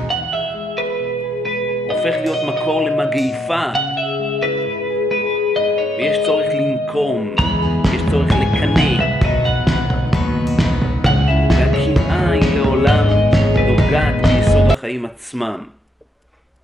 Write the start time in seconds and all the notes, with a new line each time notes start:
Already playing: G#3 B3 D#4 G#4
0.10 E3 F#5
0.33 G#4 E5
0.54 G#3
0.78 B3 B4
1.00 B2
1.24 G#4
1.45 G#3 B4
1.69 G#4
1.90 B2 F#3 D#4 F#4 D#5
1.94 B4
2.13 D#4 C#5
2.26 F#4
2.34 F#3 D#5
2.57 D#4 D#5
2.82 F#3
3.06 D#4
3.18 F#4
3.28 A#2
3.51 B2
3.73 C#3 F#5
3.97 G#4 E5
4.19 G#3
4.43 E4 B4
4.66 G#2
4.90 G#4
5.11 G#3 B4
5.34 G#4
5.56 G#2 G#3 B3 D#4 B4 D#5
5.78 D#4 C#5
6.02 G#3 D#5
6.24 B3 D#5
6.47 D#3
6.71 D#4
6.94 G#3
7.17 B4
7.38 E2 E3 G#3 B3 E4 G#4 B4 B5, kick, floor tom
7.62 B3 E4 G#4
7.84 E2 G#3 B3 E4 G#4, kick, snare
8.08 B3, floor tom
8.30 G#2 B2 E3 G#3 B3 E4 G#4 G#5, kick, floor tom
8.53 G#4 G#5, floor tom
8.76 C2 G#3 B3 E4 G#4 F#5, kick, snare
8.99 B4 E5, floor tom
9.21 B1 B2 D#3 F#3 B3 D#4 B4 D#5, kick, floor tom
9.44 F#3 B3 D#4 F#4 B4 F#5
9.67 B1 F#3 B3 D#4 B4, kick, snare
9.90 D#4, floor tom
10.11 D#2 B2 D#3 F#3 B3 D#4 B4, kick, floor tom
10.35 D#4
10.47 F#4
10.58 B1 F#3 B3 D#4 B4, kick, snare
10.81 B4, floor tom
11.03 C#2 C#3 G#3 C#4 E4 F#5, kick, floor tom
11.07 G#4
11.27 C#4 E4 G#4 E5
11.50 C#2 G#3 C#4 E4, kick, snare
11.54 G#4
11.73 E4 C#5, floor tom
11.96 E2 C#3 G#3 C#4 E4 G#4, kick, floor tom
12.19 G#4, floor tom
12.42 D#2 G#3 C#4 E4 G#4 C#5, kick, snare
12.64 G#4, floor tom
12.87 G#1 G#2 D#3 G#3 B3 D#4 G#4 B4 D#5, kick, floor tom
13.09 G#3 B3 D#4 G#4 D#5
13.31 G#1 G#3 B3 D#4 G#4 C#5, kick, snare
13.54 G#3 B3 D#4 G#4 B4, floor tom
13.78 B1 G#2 D#3 G#3 B3 D#4 G#4, kick, floor tom
14.01 A#1 D#4
14.24 G#1 G#3 B3 D#4 G#4 D#5, kick, snare
14.47 F#1 G#3 B3 D#4 G#4 B4, floor tom
14.69 E3 G#3 B3 E4 G#4 E5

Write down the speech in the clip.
הופך להיות מקור למגעיפה, ויש צורך לנקום, יש צורך לקנא, והקנאה היא לעולם נוגעת ביסוד החיים עצמם.